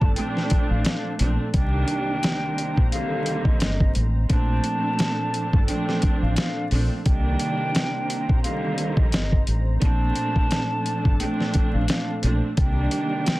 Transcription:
Already playing: D4 A4 A5
0.02 G1, kick
0.15 A#2 F3 A3 C4 D4 G5, closed hi-hat
0.37 snare
0.50 kick, closed hi-hat
0.70 A1 F5
0.85 F5, snare, closed hi-hat
1.19 A#1 A#2 F3 A3 C4 D4, closed hi-hat
1.53 C2 D#3 G3 A#3 C4 D4 C5 G5 A#5, kick, closed hi-hat
1.88 closed hi-hat
2.23 snare, closed hi-hat
2.58 closed hi-hat
2.77 A#1, kick
2.91 C2 D3 D#3 G3 A#3 F5, closed hi-hat
3.26 closed hi-hat
3.45 A#1 D#5, kick
3.60 G1 D#5, snare, closed hi-hat
3.80 kick
3.95 A1, closed hi-hat
4.29 A#1 A#2 F3 A3 C4 D4 A4 A5, kick, closed hi-hat
4.64 closed hi-hat
4.99 snare, closed hi-hat
5.34 closed hi-hat
5.53 G1, kick
5.67 A#2 F3 A3 C4 D4 G5, closed hi-hat
5.89 snare
6.02 kick, closed hi-hat
6.22 A1 F5
6.36 F5, snare, closed hi-hat
6.70 A#1 A#2 F3 A3 C4 D4, open hi-hat
7.05 C2 D#3 G3 A#3 C4 D4 C5 G5 A#5, kick, closed hi-hat
7.40 closed hi-hat
7.75 snare, closed hi-hat
8.10 closed hi-hat
8.29 A#1, kick
8.43 C2 D3 D#3 G3 A#3 F5, closed hi-hat
8.78 closed hi-hat
8.97 A#1 D#5, kick
9.12 G1 D#5, snare, closed hi-hat
9.32 kick
9.47 A1, closed hi-hat
9.81 A#1 A#2 F3 A3 C4 D4 A4 A5, kick, closed hi-hat
10.15 closed hi-hat
10.36 kick
10.51 snare, closed hi-hat
10.86 closed hi-hat
11.05 G1, kick
11.19 A#2 F3 A3 C4 D4 G5, closed hi-hat
11.40 snare
11.54 kick, closed hi-hat
11.73 A1 F5
11.88 F5, snare, closed hi-hat
12.22 A#1 A#2 F3 A3 C4 D4, closed hi-hat
12.57 C2 D#3 G3 A#3 C4 D4 C5 G5 A#5, kick, closed hi-hat
12.91 closed hi-hat
13.26 snare, closed hi-hat

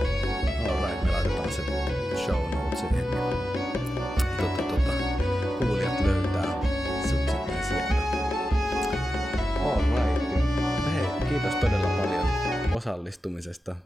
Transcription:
0.01 F#1 C#5, davul high
0.23 F#3 A3 C#4 F#4, davul high
0.43 C#2, davul low
0.48 E5
0.65 F#3 A3 C#4 F#4 D5, davul high
0.86 F#3 A3 C#4 F#4 C#5
1.03 F#1 C#5, davul low
1.15 davul high
1.25 F#3 A3 C#4 B4, davul high
1.29 F#4
1.34 davul high
1.44 C#2 C#5, davul high
1.68 F#3 A3 C#4 F#4, davul high
1.79 davul high
1.87 F#1 B4, davul high
2.00 davul high
2.10 F#3 A3 C#4 F#4, davul high
2.31 C#2 A4, davul low
2.41 davul high
2.52 F#3 A3 C#4 F#4, davul high
2.62 davul high
2.70 F#3 A3 C#4 F#4, davul high
2.90 B1 B3 B4, davul low
3.12 F#3 B3 D4 F#4, davul high
3.32 F#2, davul high
3.45 davul high
3.54 F#3 B3 C#4 D4 F#4 C#5, davul high
3.67 davul high
3.74 B1 D4 D5, davul high
3.96 F#3 B3 D4 F#4, davul high
4.16 F#2 F#4 F#5, davul low
4.29 davul high
4.37 F#3 B3 D4 E4 F#4 E5, davul high
4.48 davul high
4.58 F#3 B3 D4 F#4 D5, davul high
4.77 B1 C#5, davul low
4.81 C#4
4.99 F#3 B3 D4 F#4, davul high
5.19 F#2 B4, davul high
5.24 B3
5.32 davul high
5.42 F#3 B3 D4 F#4, davul high
5.52 davul high
5.61 B1 B3 B4, davul high
5.82 F#3 B3 D4 F#4 C#5, davul high
5.86 C#4
6.02 F#2 D4 D5, davul low
6.15 davul high
6.23 F#3 B3 D4 F#4, davul high
6.35 davul high
6.43 F#3 B3 D4 F#4 D5, davul high
6.61 F#1 C#4 C#5, davul low
6.84 F#3 A3 C#4 F#4, davul high
7.04 C#2, davul high
7.16 davul high
7.26 F#3 A3 C#4 E4 F#4 E5, davul high
7.39 davul high
7.47 F#1 F#4 F#5, davul high
7.69 F#3 A3 C#4 F#4, davul high
7.89 C#2 G#4 G#5, davul low
8.02 davul high
8.12 F#3 A3 C#4 F#4, davul high
8.21 davul high
8.30 F#3 A3 C#4 F#4 A4 A5, davul high
8.50 F#1 G#4 G#5, davul low
8.72 F#3 A3 C#4 F#4, davul high
8.92 C#2 F#4 F#5, davul high
9.14 F#3 A3 C#4 F#4, davul high
9.25 davul high
9.33 F#1, davul high, davul low
9.38 E4 E5
9.45 davul high
9.56 F#3 A3 C#4 F#4, davul high
9.75 C#2 D4 D5, davul low
9.87 davul high
9.97 F#3 A3 C#4, davul high
10.01 F#4
10.07 davul high
10.16 F#3 A3 C#4 F#4, davul high
10.20 C#5
10.35 B1 D4, davul low
10.40 D5
10.58 F#3 B3 D4 F#4, davul high
10.78 F#2, davul high
10.89 davul high
11.00 F#3 B3 D4 E4 F#4 E5, davul high
11.11 davul high
11.19 B1 F#4, davul high
11.25 F#5
11.42 F#3 B3 D4 F#4, davul high
11.62 F#2 G#4, davul low
11.66 G#5
11.73 davul high
11.83 F#3 B3 D4 F#4, davul high
11.93 davul high
12.03 F#3 B3 D4 F#4 A4, davul high
12.07 A5
12.23 B1 G#4, davul low
12.28 G#5
12.44 F#3 B3 D4 F#4, davul high
12.52 F#5
12.64 F#2 G#4, davul high
12.69 G#5

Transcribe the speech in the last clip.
All right, me laitetaan se show notesiin, niin tota, tota, kuulijat löytää sut sitten sieltä. All right. Hei, kiitos todella paljon osallistumisesta.